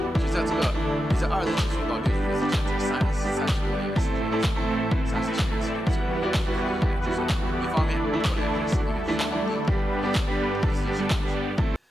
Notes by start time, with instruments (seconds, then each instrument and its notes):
Already playing: supersaw synth E2 E3 G3 B4 F#5
0.14 supersaw synth D2 D3 A3 D4 E4 A4 D5, grand piano E3 A3 D4 E4, kick
0.50 grand piano E3 A3 D4 E4, supersaw synth A3 D4 E4 A4 E5
0.63 kick, clap
0.74 grand piano E3 A3 D4 E4, supersaw synth A3 D4 E4 A4 D5
1.10 grand piano E3 A3 D4 F#4, supersaw synth A3 D4 E4 A4 D5, kick
1.45 grand piano E3 A3 D4 E4, supersaw synth A3 D4 E4 A4 C5
1.58 kick, clap
1.69 grand piano E3 A3 D4 E4
1.82 supersaw synth A3 D4 E4 A4 E5
2.05 supersaw synth G2 G3 B3 D4 G4 B4 D5, grand piano G3 B3 D4 G4, kick
2.41 grand piano G3 B3 D4 G4, supersaw synth G3 B3 D4 G4 D5
2.53 kick, clap
2.64 grand piano G3 B3 D4 G4, supersaw synth G3 B3 D4 G4 B4
3.00 grand piano G3 B3 D4 A4, supersaw synth G3 B3 D4 G4 B4, kick
3.24 grand piano G3 B3 D4 G4
3.37 supersaw synth G3 B3 D4 G4 A4
3.48 kick, clap
3.60 grand piano G3 B3 D4 G4
3.72 supersaw synth G3 B3 D4 G4 D5
3.95 supersaw synth A2 E3 A3 C4 E4 A4 C5 E5, grand piano A3 C4 E4 A4, kick
4.31 grand piano A3 C4 E4 A4, supersaw synth A3 C4 E4 A4 D5
4.44 kick, clap
4.55 grand piano A3 C4 E4 A4, supersaw synth A3 C4 E4 A4 C5
4.91 grand piano A3 C4 E4 B4, supersaw synth A3 C4 E4 A4 C5, kick
5.15 grand piano A3 C4 E4 A4
5.27 supersaw synth A3 C4 E4 A4 B4
5.39 kick, clap
5.50 grand piano A3 C4 E4 A4
5.63 supersaw synth A3 C4 E4 A4 D5
5.86 supersaw synth E2 G3 B3 E4 F#4 G4 B4 F#5, grand piano G3 B3 E4 F#5, kick
6.22 grand piano G3 B3 E4 F#4, supersaw synth B3 E4 F#4 G4 D5
6.34 kick, clap
6.46 grand piano G3 B3 E4 F#4, supersaw synth B3 E4 F#4 G4 B4
6.82 grand piano G3 B3 E4 G4, supersaw synth B3 E4 F#4 G4 B4, kick
7.05 grand piano G3 B3 E4 F#4
7.17 supersaw synth B3 E4 F#4 G4 A4
7.29 kick, clap
7.41 grand piano G3 B3 E4 F#4
7.53 supersaw synth B3 E4 F#4 G4 D5
7.77 supersaw synth D2 D3 A3 D4 E4 A4 D5, grand piano E3 A3 D4 E4, kick
8.12 grand piano E3 A3 D4 E4, supersaw synth A3 D4 E4 A4 E5
8.25 kick, clap
8.36 grand piano E3 A3 D4 E4, supersaw synth A3 D4 E4 A4 D5
8.72 grand piano E3 A3 D4 F#4, supersaw synth A3 D4 E4 A4 D5, kick, swell
9.07 grand piano E3 A3 D4 E4
9.20 supersaw synth A3 D4 E4 A4 F#5, clap
9.31 grand piano E3 A3 D4 E4, supersaw synth A3 D4 E4 A4 D5
9.67 supersaw synth G2 G3 B3 D4 G4 B4 D5, grand piano G3 B3 D4 G4, kick
10.03 grand piano G3 B3 D4 G4, supersaw synth G3 B3 D4 G4 D5
10.15 kick, clap
10.26 grand piano G3 B3 D4 G4, supersaw synth G3 B3 D4 G4 B4
10.62 grand piano G3 B3 D4 A4, supersaw synth G3 B3 D4 G4 B4, kick
10.86 grand piano G3 B3 D4 G4
10.98 supersaw synth G3 B3 D4 G4 A4
11.10 kick, clap
11.21 grand piano G3 B3 D4 G4
11.34 supersaw synth G3 B3 D4 G4 D5
11.57 supersaw synth A2 E3 A3 C4 E4 A4 C5 E5, grand piano A3 C4 E4 A4, kick